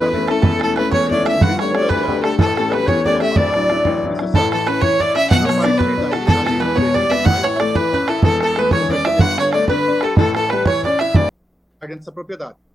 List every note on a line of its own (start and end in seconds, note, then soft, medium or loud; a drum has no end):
0.00 0.40 A1 medium
0.00 0.28 E2 medium
0.00 0.25 B4 medium
0.00 0.28 B4 medium
0.00 0.32 B4 medium
0.13 0.28 A3 soft
0.13 0.29 C#4 soft
0.13 0.29 E4 soft
0.13 bodhran soft
0.27 0.56 A3 soft
0.27 0.56 C#4 soft
0.27 0.57 E4 medium
0.27 0.41 A4 medium
0.27 0.43 A4 medium
0.27 0.41 A4 medium
0.27 bodhran medium
0.42 1.38 E1 medium
0.42 0.77 E2 medium
0.42 0.58 A4 medium
0.42 0.61 A4 medium
0.42 0.62 A4 loud
0.42 0.46 B4 medium
0.42 bodhran loud
0.60 0.77 A3 soft
0.60 0.77 C#4 soft
0.60 0.78 E4 medium
0.60 0.75 A4 medium
0.60 0.76 A4 medium
0.60 bodhran medium
0.76 1.05 A3 medium
0.76 1.05 C#4 medium
0.76 1.05 E4 medium
0.76 0.93 B4 medium
0.76 0.91 B4 medium
0.76 0.83 B4 medium
0.76 bodhran medium
0.91 1.26 E2 medium
0.91 1.25 C#5 medium
0.91 1.27 C#5 medium
0.91 1.09 C#5 medium
0.91 bodhran medium
1.10 1.25 A3 soft
1.10 1.25 C#4 soft
1.10 1.26 E4 medium
1.10 1.25 D5 medium
1.10 bodhran soft
1.25 1.39 A3 soft
1.25 1.39 C#4 soft
1.25 1.39 E4 medium
1.25 1.43 E5 medium
1.25 1.40 E5 medium
1.25 1.44 E5 medium
1.25 bodhran medium
1.41 2.36 G1 medium
1.41 1.74 G2 medium
1.41 1.58 F#5 medium
1.41 1.60 F#5 loud
1.41 bodhran loud
1.59 1.73 A3 soft
1.59 1.73 D4 soft
1.59 1.74 G4 medium
1.59 1.91 C#5 medium
1.59 1.89 C#5 medium
1.59 1.74 C#5 medium
1.59 bodhran medium
1.74 2.01 A3 medium
1.74 2.02 D4 soft
1.74 2.02 G4 medium
1.74 1.90 D5 medium
1.74 bodhran medium
1.89 2.23 D2 medium
1.89 2.22 B4 medium
1.89 2.35 B4 medium
1.89 2.24 B4 medium
1.89 bodhran medium
2.08 2.23 A3 soft
2.08 2.23 D4 soft
2.08 2.23 G4 soft
2.08 bodhran soft
2.23 2.36 A3 soft
2.23 2.36 D4 soft
2.23 2.37 G4 medium
2.23 2.38 A4 medium
2.23 2.37 A4 medium
2.23 bodhran medium
2.38 3.33 A1 medium
2.38 2.72 A2 medium
2.38 2.55 A4 medium
2.38 2.56 A4 medium
2.38 bodhran medium
2.56 2.72 A3 medium
2.56 2.72 C#4 soft
2.56 2.72 G4 soft
2.56 2.75 A4 medium
2.56 2.72 A4 medium
2.56 bodhran medium
2.71 3.00 A3 soft
2.71 3.00 C#4 soft
2.71 3.00 G4 medium
2.71 2.88 B4 medium
2.71 2.89 B4 medium
2.71 2.87 B4 medium
2.71 bodhran medium
2.87 3.21 E2 medium
2.87 3.21 C#5 medium
2.87 3.05 C#5 medium
2.87 bodhran medium
3.05 3.20 A3 soft
3.05 3.20 C#4 soft
3.05 3.21 G4 medium
3.05 3.20 D5 medium
3.05 bodhran soft
3.20 3.34 A3 soft
3.20 3.34 C#4 soft
3.20 3.34 G4 medium
3.20 3.35 E5 medium
3.20 3.38 E5 medium
3.20 bodhran medium
3.36 4.30 D1 medium
3.36 3.69 D2 medium
3.36 4.03 D5 medium
3.36 3.99 D5 medium
3.36 4.00 D5 medium
3.36 bodhran medium
3.54 3.69 F#3 soft
3.54 3.70 D4 soft
3.54 3.70 E4 soft
3.54 bodhran soft
3.70 3.97 F#3 medium
3.70 3.97 D4 medium
3.70 3.98 E4 medium
3.70 bodhran medium
3.85 4.18 A1 medium
3.85 bodhran medium
4.04 4.19 F#3 soft
4.04 4.19 D4 soft
4.04 4.20 E4 soft
4.04 bodhran soft
4.19 4.32 F#3 soft
4.19 4.32 D4 soft
4.19 4.32 E4 soft
4.19 bodhran medium
4.34 5.28 A1 medium
4.34 5.29 A2 medium
4.34 4.52 A4 medium
4.34 4.51 A4 loud
4.34 bodhran medium
4.52 4.68 E3 medium
4.52 4.69 A4 medium
4.52 4.66 A4 medium
4.52 bodhran medium
4.67 4.83 C#4 medium
4.67 4.83 B4 medium
4.67 bodhran medium
4.81 5.01 E3 medium
4.81 5.02 C#5 loud
4.81 5.00 C#5 medium
4.81 bodhran medium
5.00 5.16 E4 medium
5.00 5.15 D5 medium
5.00 5.15 D5 loud
5.00 bodhran soft
5.15 5.31 C#4 soft
5.15 5.30 E5 medium
5.15 5.29 E5 loud
5.15 bodhran medium
5.30 6.25 B1 medium
5.30 6.26 B2 medium
5.30 5.46 F#5 loud
5.30 5.48 F#5 loud
5.30 bodhran loud
5.46 5.64 F#3 medium
5.46 5.63 C#5 medium
5.46 bodhran medium
5.62 5.80 B3 medium
5.62 5.79 D5 loud
5.62 5.78 D5 medium
5.62 bodhran medium
5.78 5.98 F#3 medium
5.78 6.13 B4 medium
5.78 6.10 B4 medium
5.78 bodhran medium
5.98 6.13 D4 medium
5.98 bodhran soft
6.11 6.28 F#4 medium
6.11 6.26 A4 medium
6.11 bodhran medium
6.27 7.22 E1 medium
6.27 7.22 E2 medium
6.27 6.44 A4 loud
6.27 6.45 A4 medium
6.27 bodhran medium
6.46 6.62 B2 soft
6.46 6.61 A4 medium
6.46 6.60 A4 medium
6.46 bodhran medium
6.60 6.77 E3 medium
6.60 6.79 B4 medium
6.60 6.75 B4 medium
6.60 bodhran soft
6.76 6.94 B2 medium
6.76 6.93 C#5 medium
6.76 6.96 C#5 medium
6.76 bodhran medium
6.94 7.10 G3 soft
6.94 7.23 D5 medium
6.94 7.11 D5 loud
6.94 bodhran soft
7.10 7.26 B3 medium
7.10 7.27 E5 loud
7.10 bodhran medium
7.25 8.19 A1 medium
7.25 8.20 A2 medium
7.25 7.45 F#5 loud
7.25 7.43 F#5 medium
7.25 bodhran medium
7.43 7.59 E3 medium
7.43 7.61 C#5 medium
7.43 7.56 C#5 medium
7.43 bodhran medium
7.56 7.74 A3 medium
7.56 7.77 D5 medium
7.56 7.74 D5 medium
7.56 7.59 E5 medium
7.56 bodhran medium
7.75 7.92 E3 medium
7.75 8.10 B4 medium
7.75 7.93 B4 medium
7.75 bodhran medium
7.93 8.08 C#4 soft
7.93 8.08 B4 medium
7.93 bodhran soft
8.08 8.23 E4 medium
8.08 8.24 A4 medium
8.08 8.23 A4 medium
8.08 bodhran medium
8.23 9.17 E1 medium
8.23 9.18 E2 medium
8.23 8.40 A4 loud
8.23 8.55 A4 medium
8.23 8.41 A4 medium
8.23 bodhran medium
8.41 8.56 E3 soft
8.41 8.60 A4 medium
8.41 8.56 A4 medium
8.41 bodhran medium
8.56 8.72 A3 medium
8.56 8.71 B4 medium
8.56 8.72 B4 medium
8.56 bodhran medium
8.71 8.89 E3 medium
8.71 8.89 C#5 medium
8.71 8.92 C#5 medium
8.71 bodhran medium
8.89 9.05 C#4 medium
8.89 9.07 D5 medium
8.89 9.06 D5 loud
8.89 9.05 D5 medium
8.89 bodhran soft
9.05 9.20 E4 medium
9.05 9.22 E5 medium
9.05 9.20 E5 medium
9.05 bodhran medium
9.19 10.14 G1 medium
9.19 10.15 G2 medium
9.19 9.39 F#5 loud
9.19 9.37 F#5 medium
9.19 9.38 F#5 loud
9.19 bodhran loud
9.38 9.53 D3 medium
9.38 9.53 C#5 medium
9.38 9.52 C#5 medium
9.38 9.54 C#5 medium
9.38 bodhran medium
9.53 9.69 A3 medium
9.53 9.67 D5 medium
9.53 9.68 D5 medium
9.53 9.70 D5 medium
9.53 bodhran medium
9.68 9.87 D3 medium
9.68 10.04 B4 medium
9.68 10.05 B4 medium
9.68 10.00 B4 medium
9.68 bodhran medium
9.88 10.02 D4 medium
10.01 10.18 G4 medium
10.01 10.17 A4 medium
10.01 10.16 A4 medium
10.01 bodhran medium
10.17 11.12 A1 medium
10.17 11.12 A2 medium
10.17 10.34 A4 medium
10.17 10.35 A4 medium
10.17 bodhran loud
10.35 10.51 E3 medium
10.35 10.51 A4 medium
10.35 10.50 A4 medium
10.35 10.47 A4 medium
10.35 bodhran medium
10.48 10.66 G3 medium
10.48 10.66 B4 medium
10.48 10.69 B4 medium
10.48 10.52 C#5 medium
10.48 bodhran medium
10.53 10.68 B4 medium
10.65 10.84 E3 medium
10.65 10.83 C#5 medium
10.65 10.84 C#5 medium
10.65 10.85 C#5 medium
10.65 bodhran loud
10.83 11.00 C#4 medium
10.83 11.01 D5 medium
10.83 11.00 D5 medium
10.83 10.99 D5 medium
10.83 bodhran soft
10.99 11.15 E4 medium
10.99 11.17 E5 medium
10.99 11.15 E5 medium
10.99 bodhran medium
11.14 11.29 D1 medium
11.14 11.29 D2 medium
11.14 11.29 D5 medium
11.14 bodhran loud